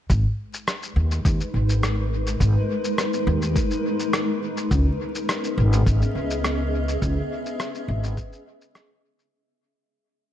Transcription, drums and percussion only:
0.10 kick, shaker
0.54 shaker
0.68 cross-stick, shaker
0.83 shaker
1.11 shaker
1.25 kick, shaker
1.41 shaker
1.69 shaker
1.83 cross-stick, shaker
2.27 shaker
2.40 kick, shaker
2.85 shaker
2.98 cross-stick, shaker
3.13 shaker
3.42 shaker
3.56 kick, shaker
3.71 shaker
4.00 shaker
4.13 cross-stick, shaker
4.57 shaker
4.71 kick, shaker
5.15 shaker
5.29 cross-stick, shaker
5.44 shaker
5.73 shaker
5.87 kick, shaker
6.02 shaker
6.31 shaker
6.44 cross-stick, shaker
6.88 shaker
7.02 kick, shaker
7.46 shaker
7.60 cross-stick, shaker
7.75 shaker
8.04 shaker
8.17 kick, shaker
8.33 shaker
8.61 shaker
8.75 cross-stick, shaker
9.19 shaker

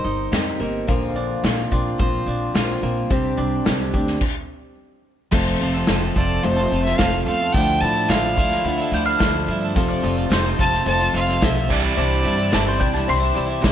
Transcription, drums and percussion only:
0.33 snare, closed hi-hat
0.89 kick, closed hi-hat
1.45 snare, closed hi-hat
1.72 kick
1.99 kick, closed hi-hat
2.55 snare, closed hi-hat
3.10 kick, closed hi-hat
3.66 snare, closed hi-hat
3.94 kick
4.07 snare
4.21 kick, crash
5.32 kick, crash
5.60 open hi-hat
5.87 snare, open hi-hat
6.16 kick, open hi-hat
6.43 open hi-hat
6.72 open hi-hat
6.86 snare
6.99 kick, snare, open hi-hat
7.26 open hi-hat
7.54 kick, open hi-hat
7.82 open hi-hat
8.10 snare, open hi-hat
8.37 kick, open hi-hat
8.52 snare
8.65 open hi-hat
8.93 open hi-hat
9.20 kick, snare, open hi-hat
9.48 open hi-hat
9.76 kick, open hi-hat
10.04 open hi-hat
10.32 snare, open hi-hat
10.59 kick, open hi-hat
10.73 snare
10.87 open hi-hat
11.15 open hi-hat
11.29 snare
11.42 kick, snare, open hi-hat
11.70 kick, crash
12.26 open hi-hat
12.53 snare, open hi-hat
12.81 kick, open hi-hat
12.95 snare
13.09 open hi-hat
13.36 open hi-hat
13.64 kick, snare, open hi-hat

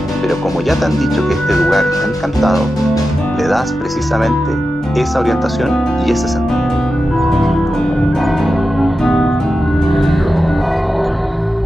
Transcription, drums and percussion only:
0.07 snare
0.27 snare
0.47 kick, snare
0.68 kick, cross-stick, snare
0.89 snare
1.10 snare
1.30 kick, snare
1.50 kick, cross-stick, snare
1.71 snare
1.92 cross-stick, snare
2.12 kick, snare
2.33 kick, snare
2.54 cross-stick, snare
2.75 snare
2.96 snare
3.09 floor tom

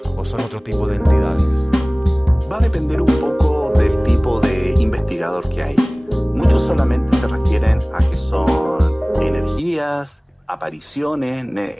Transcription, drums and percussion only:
0.03 closed hi-hat, tambourine
0.37 snare, closed hi-hat
0.72 closed hi-hat, tambourine
1.05 kick, closed hi-hat
1.38 kick, closed hi-hat, tambourine
1.72 snare, closed hi-hat
2.06 kick, closed hi-hat, tambourine
2.27 kick
2.41 closed hi-hat
2.60 kick, snare
2.73 closed hi-hat, tambourine
3.07 snare, closed hi-hat
3.40 kick, closed hi-hat, tambourine
3.75 kick, closed hi-hat
4.08 kick, closed hi-hat, tambourine
4.42 snare, closed hi-hat
4.76 kick, closed hi-hat, tambourine
5.10 closed hi-hat
5.43 closed hi-hat, tambourine
5.76 snare, closed hi-hat
6.11 closed hi-hat, tambourine
6.45 kick, closed hi-hat
6.78 kick, closed hi-hat, tambourine
7.11 snare, closed hi-hat
7.45 kick, closed hi-hat, tambourine
7.67 kick
7.80 closed hi-hat
7.99 kick, snare
8.12 closed hi-hat, tambourine
8.46 snare, closed hi-hat
8.80 kick, closed hi-hat, tambourine
9.14 closed hi-hat
9.47 closed hi-hat, tambourine

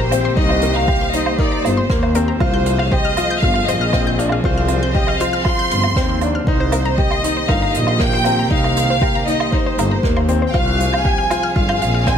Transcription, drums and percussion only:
0.11 closed hi-hat, low woodblock
0.37 kick
0.49 low woodblock
0.62 closed hi-hat
0.88 kick, low woodblock
1.13 closed hi-hat
1.26 low woodblock
1.39 kick
1.65 closed hi-hat, low woodblock
1.90 kick, cross-stick
2.03 low woodblock
2.15 closed hi-hat
2.40 kick, low woodblock
2.66 closed hi-hat
2.79 low woodblock
2.92 kick
3.17 closed hi-hat, low woodblock
3.43 kick
3.54 low woodblock
3.68 closed hi-hat
3.93 kick, cross-stick, low woodblock
4.19 closed hi-hat
4.29 low woodblock
4.44 kick
4.68 closed hi-hat, low woodblock
4.95 kick
5.07 low woodblock
5.20 closed hi-hat
5.45 kick, low woodblock
5.71 closed hi-hat
5.84 low woodblock
5.96 kick, cross-stick
6.21 closed hi-hat, low woodblock
6.47 kick
6.72 closed hi-hat, low woodblock
6.98 kick
7.11 low woodblock
7.24 closed hi-hat
7.49 kick, low woodblock
7.74 closed hi-hat
7.87 low woodblock
8.00 kick, cross-stick
8.24 closed hi-hat, low woodblock
8.51 kick
8.64 low woodblock
8.76 closed hi-hat
9.02 kick, low woodblock
9.28 closed hi-hat
9.40 low woodblock
9.52 kick
9.78 closed hi-hat, low woodblock
10.03 kick, cross-stick
10.17 low woodblock
10.28 closed hi-hat
10.54 kick, low woodblock
10.80 closed hi-hat
10.94 low woodblock
11.05 kick
11.30 closed hi-hat, low woodblock
11.56 kick
11.69 low woodblock
11.82 closed hi-hat
12.07 kick, cross-stick, low woodblock

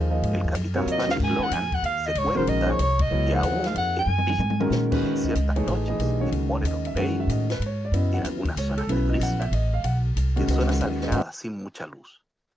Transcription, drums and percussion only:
0.23 ride
0.55 hi-hat pedal, ride
0.87 hi-hat pedal
0.99 snare
1.09 snare
1.20 kick, crash
1.51 hi-hat pedal, ride
1.72 kick, ride
1.84 ride
2.15 ride
2.47 ride
2.79 hi-hat pedal, ride
2.99 kick, ride
3.43 hi-hat pedal, ride
3.64 snare, ride
3.76 ride
4.08 mid tom
4.18 mid tom
4.29 mid tom
4.40 mid tom
4.50 mid tom
4.61 mid tom
4.71 snare, hi-hat pedal
4.92 kick, crash
5.24 kick
5.35 hi-hat pedal, ride
5.56 ride
5.68 ride
6.00 ride
6.32 ride
6.65 hi-hat pedal, ride
6.85 ride
6.97 ride
7.30 hi-hat pedal, ride
7.50 snare, ride
7.62 ride
7.94 ride
8.25 hi-hat pedal, ride
8.45 kick, ride
8.57 hi-hat pedal, ride
8.78 ride
8.89 ride
9.21 hi-hat pedal, ride
9.42 ride
9.53 ride
9.84 ride
10.17 hi-hat pedal, ride
10.37 ride
10.48 ride
10.60 snare
10.69 snare, ride
10.81 ride
11.01 snare
11.12 hi-hat pedal, ride

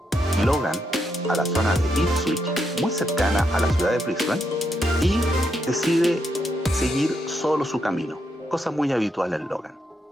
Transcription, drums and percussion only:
0.12 kick, closed hi-hat, ride
0.33 closed hi-hat
0.43 kick
0.53 closed hi-hat
0.74 closed hi-hat
0.94 snare, closed hi-hat, ride
1.14 closed hi-hat
1.35 closed hi-hat
1.45 closed hi-hat
1.55 closed hi-hat
1.76 kick, closed hi-hat, ride
1.96 closed hi-hat
2.16 closed hi-hat
2.27 snare
2.37 closed hi-hat
2.57 snare, closed hi-hat, ride
2.78 snare, closed hi-hat
2.98 closed hi-hat
3.08 closed hi-hat
3.18 closed hi-hat
3.39 kick, closed hi-hat, ride
3.59 closed hi-hat
3.70 kick
3.79 closed hi-hat
4.00 closed hi-hat
4.20 snare, closed hi-hat, ride
4.41 closed hi-hat
4.61 closed hi-hat
4.72 closed hi-hat
4.82 closed hi-hat
5.02 kick, closed hi-hat, ride
5.22 closed hi-hat
5.43 closed hi-hat
5.53 snare
5.63 closed hi-hat
5.84 snare, closed hi-hat, ride
6.04 snare, closed hi-hat
6.25 closed hi-hat
6.35 closed hi-hat
6.45 closed hi-hat
6.65 kick, crash

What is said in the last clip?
Logan a la zona de Ipswich, muy cercana a la ciudad de Brisbane, y decide seguir solo su camino, cosa muy habitual en Logan.